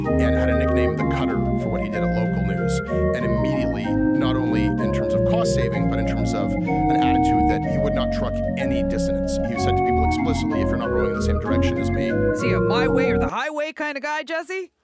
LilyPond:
<<
  \new Staff \with { instrumentName = "Pipe organ" } { \time 6/8 \key fis \major \tempo 4. = 63 << { dis''4. eis''4. | eis''4. dis''4. | bis'4. cis''4. | eis''4. fis''4. |
dis''4. cis''4. | fis''4 eis''8 cis''8 b'16 ais'16 r8 | cis''8 eis''16 cis''16 b'8 ais'4. | } \\ { gis'8 bis'16 gis'16 fis'8 eis'4. | bis'4 ais'8 fis'8 eis'16 dis'16 cis'8 | dis'4. eis'4. | cis'4. dis'4. |
ais4. cis'4. | fis'8. dis'16 cis'16 dis'16 eis'8 fis'8 gis'8 | eis'4. fis'16 eis'16 dis'16 cis'16 b16 cis'16 | } >> }
  \new Staff \with { instrumentName = "Pipe organ" } { \clef bass \time 6/8 \key fis \major << { bis4. cis'16 bis16 ais16 gis16 fis16 gis16 | eis4. fis8 gis8 ais8 | bis4 ais8 gis8 fis16 eis16 dis8 | eis16 fis16 gis16 ais16 fis16 eis16 dis4. |
fis16 gis16 ais16 gis16 ais16 fis16 gis16 fis16 eis16 fis16 gis16 ais16 | ais4. gis4. | cis'8 ais8 gis8 fis4. | } \\ { <dis, dis>4. <cis, cis>8 <bis,, bis,>8 <ais,, ais,>8 | <ais,, ais,>8 <bis,, bis,>8 <cis, cis>8 <dis, dis>8 <bis,, bis,>8 <ais,, ais,>8 | <gis,, gis,>8 <ais,, ais,>8 <bis,, bis,>8 <cis, cis>8 <ais,, ais,>8 <bis,, bis,>8 | <ais,, ais,>4 <gis,, gis,>8 <fis,, fis,>8 <eis,, eis,>16 <dis,, dis,>16 <cis,, cis,>8 |
<fis,, fis,>4. <cis,, cis,>4. | <fis,, fis,>8 <dis,, dis,>8 <eis,, eis,>8 <eis,, eis,>8 <cis,, cis,>8 <dis,, dis,>8 | <eis,, eis,>8 <fis,, fis,>8 <gis,, gis,>8 <ais,, ais,>8 <fis,, fis,>8 <dis,, dis,>8 | } >> }
>>